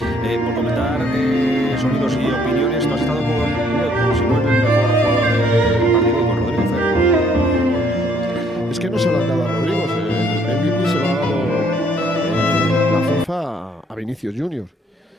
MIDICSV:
0, 0, Header, 1, 5, 480
1, 0, Start_track
1, 0, Key_signature, -2, "major"
1, 0, Tempo, 378072
1, 1234, Time_signature, 3, 2, 24, 8
1, 2188, Tempo, 368777
1, 6028, Tempo, 379747
1, 8908, Tempo, 396825
1, 11322, Key_signature, 0, "minor"
1, 11788, Tempo, 374766
1, 16793, End_track
2, 0, Start_track
2, 0, Title_t, "Violin"
2, 0, Program_c, 0, 40
2, 0, Note_on_c, 0, 70, 47
2, 730, Note_on_c, 0, 74, 43
2, 749, Note_off_c, 0, 70, 0
2, 1223, Note_off_c, 0, 74, 0
2, 1231, Note_on_c, 0, 75, 50
2, 1692, Note_off_c, 0, 75, 0
2, 1699, Note_on_c, 0, 77, 45
2, 2185, Note_on_c, 0, 75, 40
2, 2204, Note_off_c, 0, 77, 0
2, 2649, Note_on_c, 0, 74, 50
2, 2669, Note_off_c, 0, 75, 0
2, 3624, Note_on_c, 0, 77, 45
2, 3644, Note_off_c, 0, 74, 0
2, 4074, Note_off_c, 0, 77, 0
2, 4082, Note_on_c, 0, 77, 59
2, 4566, Note_on_c, 0, 74, 52
2, 4586, Note_off_c, 0, 77, 0
2, 5044, Note_on_c, 0, 70, 45
2, 5064, Note_off_c, 0, 74, 0
2, 5529, Note_on_c, 0, 72, 53
2, 5549, Note_off_c, 0, 70, 0
2, 6015, Note_on_c, 0, 77, 61
2, 6035, Note_off_c, 0, 72, 0
2, 6964, Note_off_c, 0, 77, 0
2, 6971, Note_on_c, 0, 74, 63
2, 7449, Note_off_c, 0, 74, 0
2, 7462, Note_on_c, 0, 70, 58
2, 8916, Note_on_c, 0, 72, 57
2, 8934, Note_off_c, 0, 70, 0
2, 9843, Note_off_c, 0, 72, 0
2, 9851, Note_on_c, 0, 74, 48
2, 11051, Note_off_c, 0, 74, 0
2, 11317, Note_on_c, 0, 72, 58
2, 11609, Note_off_c, 0, 72, 0
2, 11629, Note_on_c, 0, 74, 44
2, 11726, Note_off_c, 0, 74, 0
2, 11945, Note_on_c, 0, 76, 50
2, 12259, Note_off_c, 0, 76, 0
2, 12267, Note_on_c, 0, 77, 57
2, 12487, Note_off_c, 0, 77, 0
2, 12494, Note_on_c, 0, 76, 52
2, 12596, Note_off_c, 0, 76, 0
2, 12742, Note_on_c, 0, 77, 62
2, 13227, Note_off_c, 0, 77, 0
2, 13235, Note_on_c, 0, 74, 59
2, 13721, Note_on_c, 0, 76, 66
2, 13740, Note_off_c, 0, 74, 0
2, 13965, Note_off_c, 0, 76, 0
2, 13972, Note_on_c, 0, 77, 56
2, 14069, Note_off_c, 0, 77, 0
2, 14210, Note_on_c, 0, 71, 72
2, 14312, Note_off_c, 0, 71, 0
2, 14537, Note_on_c, 0, 72, 59
2, 14857, Note_on_c, 0, 74, 63
2, 14876, Note_off_c, 0, 72, 0
2, 15173, Note_on_c, 0, 76, 64
2, 15192, Note_off_c, 0, 74, 0
2, 15409, Note_on_c, 0, 74, 73
2, 15428, Note_off_c, 0, 76, 0
2, 15633, Note_off_c, 0, 74, 0
2, 15641, Note_on_c, 0, 76, 82
2, 16105, Note_off_c, 0, 76, 0
2, 16126, Note_on_c, 0, 72, 72
2, 16584, Note_on_c, 0, 74, 69
2, 16604, Note_off_c, 0, 72, 0
2, 16793, Note_off_c, 0, 74, 0
2, 16793, End_track
3, 0, Start_track
3, 0, Title_t, "Cello"
3, 0, Program_c, 1, 42
3, 12, Note_on_c, 1, 67, 51
3, 112, Note_off_c, 1, 67, 0
3, 261, Note_on_c, 1, 65, 47
3, 732, Note_on_c, 1, 63, 48
3, 751, Note_off_c, 1, 65, 0
3, 971, Note_on_c, 1, 62, 53
3, 991, Note_off_c, 1, 63, 0
3, 1199, Note_off_c, 1, 62, 0
3, 1207, Note_on_c, 1, 60, 54
3, 2416, Note_on_c, 1, 57, 52
3, 2436, Note_off_c, 1, 60, 0
3, 2658, Note_on_c, 1, 58, 57
3, 2677, Note_off_c, 1, 57, 0
3, 2891, Note_on_c, 1, 67, 53
3, 2910, Note_off_c, 1, 58, 0
3, 3128, Note_on_c, 1, 65, 47
3, 3148, Note_off_c, 1, 67, 0
3, 3611, Note_off_c, 1, 65, 0
3, 3619, Note_on_c, 1, 62, 50
3, 3716, Note_off_c, 1, 62, 0
3, 3848, Note_on_c, 1, 60, 54
3, 3947, Note_off_c, 1, 60, 0
3, 4097, Note_on_c, 1, 58, 61
3, 5040, Note_off_c, 1, 58, 0
3, 5056, Note_on_c, 1, 67, 64
3, 5291, Note_on_c, 1, 65, 55
3, 5311, Note_off_c, 1, 67, 0
3, 5522, Note_off_c, 1, 65, 0
3, 5530, Note_on_c, 1, 69, 68
3, 5629, Note_off_c, 1, 69, 0
3, 5775, Note_on_c, 1, 72, 64
3, 6007, Note_off_c, 1, 72, 0
3, 6015, Note_on_c, 1, 74, 73
3, 6243, Note_off_c, 1, 74, 0
3, 6251, Note_on_c, 1, 75, 62
3, 6472, Note_on_c, 1, 74, 67
3, 6491, Note_off_c, 1, 75, 0
3, 6727, Note_on_c, 1, 72, 69
3, 6746, Note_off_c, 1, 74, 0
3, 6953, Note_off_c, 1, 72, 0
3, 6961, Note_on_c, 1, 70, 68
3, 7444, Note_off_c, 1, 70, 0
3, 7455, Note_on_c, 1, 65, 67
3, 7932, Note_off_c, 1, 65, 0
3, 8429, Note_on_c, 1, 58, 64
3, 8524, Note_off_c, 1, 58, 0
3, 8675, Note_on_c, 1, 67, 66
3, 8907, Note_off_c, 1, 67, 0
3, 8915, Note_on_c, 1, 65, 73
3, 9138, Note_on_c, 1, 63, 61
3, 9156, Note_off_c, 1, 65, 0
3, 9379, Note_on_c, 1, 62, 62
3, 9397, Note_off_c, 1, 63, 0
3, 9629, Note_on_c, 1, 60, 55
3, 9647, Note_off_c, 1, 62, 0
3, 9874, Note_on_c, 1, 58, 52
3, 9892, Note_off_c, 1, 60, 0
3, 11088, Note_off_c, 1, 58, 0
3, 11334, Note_on_c, 1, 52, 36
3, 12766, Note_on_c, 1, 53, 43
3, 12785, Note_off_c, 1, 52, 0
3, 14220, Note_off_c, 1, 53, 0
3, 14234, Note_on_c, 1, 52, 52
3, 16793, Note_off_c, 1, 52, 0
3, 16793, End_track
4, 0, Start_track
4, 0, Title_t, "Viola"
4, 0, Program_c, 2, 41
4, 0, Note_on_c, 2, 58, 34
4, 1235, Note_on_c, 2, 57, 36
4, 1254, Note_off_c, 2, 58, 0
4, 2653, Note_off_c, 2, 57, 0
4, 2660, Note_on_c, 2, 58, 41
4, 4096, Note_on_c, 2, 62, 42
4, 4115, Note_off_c, 2, 58, 0
4, 5541, Note_off_c, 2, 62, 0
4, 6021, Note_on_c, 2, 63, 47
4, 6380, Note_off_c, 2, 63, 0
4, 6502, Note_on_c, 2, 63, 54
4, 6863, Note_off_c, 2, 63, 0
4, 7464, Note_on_c, 2, 62, 47
4, 7823, Note_off_c, 2, 62, 0
4, 7944, Note_on_c, 2, 62, 54
4, 8302, Note_off_c, 2, 62, 0
4, 8431, Note_on_c, 2, 63, 50
4, 8786, Note_off_c, 2, 63, 0
4, 8914, Note_on_c, 2, 62, 46
4, 9260, Note_off_c, 2, 62, 0
4, 9388, Note_on_c, 2, 57, 51
4, 9742, Note_off_c, 2, 57, 0
4, 10359, Note_on_c, 2, 53, 42
4, 10717, Note_off_c, 2, 53, 0
4, 10849, Note_on_c, 2, 53, 41
4, 11206, Note_off_c, 2, 53, 0
4, 11321, Note_on_c, 2, 64, 36
4, 12760, Note_on_c, 2, 62, 44
4, 12779, Note_off_c, 2, 64, 0
4, 15638, Note_off_c, 2, 62, 0
4, 15645, Note_on_c, 2, 60, 50
4, 16793, Note_off_c, 2, 60, 0
4, 16793, End_track
5, 0, Start_track
5, 0, Title_t, "Grand piano"
5, 0, Program_c, 3, 0
5, 0, Control_c, 3, 64, 127
5, 0, Note_on_c, 3, 34, 39
5, 37, Note_on_c, 3, 41, 28
5, 276, Note_on_c, 3, 65, 30
5, 419, Note_off_c, 3, 41, 0
5, 517, Note_on_c, 3, 62, 28
5, 659, Note_off_c, 3, 65, 0
5, 735, Note_off_c, 3, 34, 0
5, 754, Note_on_c, 3, 34, 34
5, 900, Note_off_c, 3, 62, 0
5, 989, Note_on_c, 3, 41, 28
5, 1209, Note_on_c, 3, 36, 38
5, 1220, Note_off_c, 3, 34, 0
5, 1232, Note_off_c, 3, 41, 0
5, 1256, Control_c, 3, 64, 0
5, 1451, Note_on_c, 3, 48, 30
5, 1465, Control_c, 3, 64, 127
5, 1703, Note_on_c, 3, 65, 30
5, 1843, Note_off_c, 3, 48, 0
5, 1934, Note_on_c, 3, 63, 32
5, 2088, Note_off_c, 3, 65, 0
5, 2145, Note_off_c, 3, 36, 0
5, 2164, Note_on_c, 3, 36, 39
5, 2324, Note_off_c, 3, 63, 0
5, 2406, Note_on_c, 3, 48, 29
5, 2638, Note_off_c, 3, 36, 0
5, 2653, Note_on_c, 3, 38, 39
5, 2654, Note_off_c, 3, 48, 0
5, 2691, Control_c, 3, 64, 0
5, 2873, Control_c, 3, 64, 127
5, 2891, Note_on_c, 3, 50, 33
5, 3128, Note_on_c, 3, 65, 33
5, 3280, Note_off_c, 3, 50, 0
5, 3362, Note_on_c, 3, 62, 35
5, 3522, Note_off_c, 3, 65, 0
5, 3586, Note_off_c, 3, 38, 0
5, 3606, Note_on_c, 3, 38, 41
5, 3759, Note_off_c, 3, 62, 0
5, 3856, Note_on_c, 3, 50, 30
5, 4079, Note_off_c, 3, 38, 0
5, 4099, Note_off_c, 3, 50, 0
5, 4107, Note_on_c, 3, 34, 38
5, 4125, Control_c, 3, 64, 0
5, 4320, Control_c, 3, 64, 127
5, 4335, Note_on_c, 3, 41, 36
5, 4579, Note_on_c, 3, 65, 35
5, 4721, Note_off_c, 3, 41, 0
5, 4811, Note_on_c, 3, 62, 37
5, 4965, Note_off_c, 3, 65, 0
5, 5042, Note_off_c, 3, 34, 0
5, 5062, Note_on_c, 3, 34, 44
5, 5203, Note_off_c, 3, 62, 0
5, 5300, Note_on_c, 3, 41, 33
5, 5530, Note_off_c, 3, 34, 0
5, 5532, Note_on_c, 3, 33, 43
5, 5543, Note_off_c, 3, 41, 0
5, 5568, Control_c, 3, 64, 0
5, 5773, Note_on_c, 3, 45, 35
5, 5775, Control_c, 3, 64, 127
5, 6022, Note_on_c, 3, 65, 37
5, 6164, Note_off_c, 3, 45, 0
5, 6256, Note_on_c, 3, 63, 36
5, 6408, Note_off_c, 3, 65, 0
5, 6486, Note_off_c, 3, 33, 0
5, 6505, Note_on_c, 3, 33, 45
5, 6648, Note_off_c, 3, 63, 0
5, 6751, Note_on_c, 3, 45, 33
5, 6973, Note_off_c, 3, 33, 0
5, 6986, Note_on_c, 3, 34, 50
5, 6990, Note_off_c, 3, 45, 0
5, 7015, Control_c, 3, 64, 0
5, 7233, Note_on_c, 3, 41, 41
5, 7235, Control_c, 3, 64, 127
5, 7470, Note_on_c, 3, 65, 41
5, 7614, Note_off_c, 3, 41, 0
5, 7707, Note_on_c, 3, 62, 44
5, 7853, Note_off_c, 3, 65, 0
5, 7945, Note_off_c, 3, 34, 0
5, 7964, Note_on_c, 3, 34, 43
5, 8091, Note_off_c, 3, 62, 0
5, 8206, Note_on_c, 3, 41, 35
5, 8421, Note_off_c, 3, 34, 0
5, 8436, Note_off_c, 3, 41, 0
5, 8438, Note_on_c, 3, 43, 50
5, 8454, Control_c, 3, 64, 0
5, 8629, Control_c, 3, 64, 127
5, 8676, Note_on_c, 3, 63, 37
5, 8677, Note_on_c, 3, 70, 40
5, 8888, Note_off_c, 3, 63, 0
5, 8889, Note_off_c, 3, 70, 0
5, 8899, Note_off_c, 3, 43, 0
5, 8899, Note_on_c, 3, 41, 49
5, 8930, Control_c, 3, 64, 0
5, 9121, Control_c, 3, 64, 127
5, 9141, Note_on_c, 3, 65, 36
5, 9146, Note_on_c, 3, 70, 39
5, 9354, Note_off_c, 3, 65, 0
5, 9357, Note_off_c, 3, 70, 0
5, 9360, Note_off_c, 3, 41, 0
5, 9379, Note_on_c, 3, 41, 52
5, 9404, Control_c, 3, 64, 0
5, 9598, Control_c, 3, 64, 127
5, 9615, Note_on_c, 3, 65, 28
5, 9625, Note_on_c, 3, 69, 33
5, 9835, Note_off_c, 3, 65, 0
5, 9841, Note_off_c, 3, 69, 0
5, 9847, Note_off_c, 3, 41, 0
5, 9862, Note_on_c, 3, 46, 37
5, 9888, Control_c, 3, 64, 0
5, 10109, Note_on_c, 3, 53, 29
5, 10125, Control_c, 3, 64, 127
5, 10353, Note_on_c, 3, 65, 36
5, 10499, Note_off_c, 3, 53, 0
5, 10597, Note_on_c, 3, 62, 32
5, 10741, Note_off_c, 3, 65, 0
5, 10840, Note_off_c, 3, 46, 0
5, 10858, Note_on_c, 3, 46, 39
5, 10984, Note_off_c, 3, 62, 0
5, 11092, Note_on_c, 3, 53, 25
5, 11318, Note_off_c, 3, 46, 0
5, 11326, Note_on_c, 3, 45, 38
5, 11327, Note_off_c, 3, 53, 0
5, 11347, Control_c, 3, 64, 0
5, 11547, Control_c, 3, 64, 127
5, 11559, Note_on_c, 3, 52, 29
5, 11789, Note_on_c, 3, 64, 32
5, 11936, Note_off_c, 3, 52, 0
5, 12032, Note_on_c, 3, 69, 33
5, 12177, Note_off_c, 3, 64, 0
5, 12280, Note_on_c, 3, 72, 33
5, 12419, Note_off_c, 3, 69, 0
5, 12503, Note_on_c, 3, 69, 33
5, 12664, Note_off_c, 3, 72, 0
5, 12717, Note_off_c, 3, 45, 0
5, 12752, Note_off_c, 3, 69, 0
5, 12754, Note_on_c, 3, 45, 44
5, 12783, Control_c, 3, 64, 0
5, 12976, Control_c, 3, 64, 127
5, 13007, Note_on_c, 3, 57, 31
5, 13254, Note_on_c, 3, 62, 35
5, 13399, Note_off_c, 3, 57, 0
5, 13502, Note_on_c, 3, 65, 40
5, 13644, Note_off_c, 3, 62, 0
5, 13746, Note_on_c, 3, 71, 42
5, 13886, Note_off_c, 3, 65, 0
5, 13977, Note_on_c, 3, 65, 36
5, 14125, Note_off_c, 3, 71, 0
5, 14171, Note_off_c, 3, 45, 0
5, 14216, Note_off_c, 3, 65, 0
5, 14222, Note_on_c, 3, 44, 47
5, 14239, Control_c, 3, 64, 0
5, 14415, Control_c, 3, 64, 127
5, 14450, Note_on_c, 3, 56, 38
5, 14690, Note_on_c, 3, 62, 39
5, 14838, Note_off_c, 3, 56, 0
5, 14932, Note_on_c, 3, 64, 40
5, 15076, Note_off_c, 3, 62, 0
5, 15177, Note_on_c, 3, 71, 45
5, 15313, Note_off_c, 3, 64, 0
5, 15408, Note_on_c, 3, 64, 41
5, 15552, Note_off_c, 3, 71, 0
5, 15605, Note_off_c, 3, 44, 0
5, 15639, Note_on_c, 3, 45, 48
5, 15644, Note_off_c, 3, 64, 0
5, 15671, Control_c, 3, 64, 0
5, 15850, Control_c, 3, 64, 127
5, 15885, Note_on_c, 3, 52, 40
5, 16123, Note_on_c, 3, 60, 44
5, 16261, Note_off_c, 3, 52, 0
5, 16355, Note_on_c, 3, 64, 46
5, 16499, Note_off_c, 3, 60, 0
5, 16598, Note_on_c, 3, 69, 48
5, 16734, Note_off_c, 3, 64, 0
5, 16793, Note_off_c, 3, 45, 0
5, 16793, Note_off_c, 3, 69, 0
5, 16793, End_track
0, 0, End_of_file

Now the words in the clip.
Eh, por comentar eh, sonidos y opiniones, tú has estado con uno, bueno, si no el mejor jugador del partido, y con Rodrigo Fer. Es que no se lo han dado a Rodrigo, el MVP se lo ha dado eh, la FIFA a, a Vinicius Junior.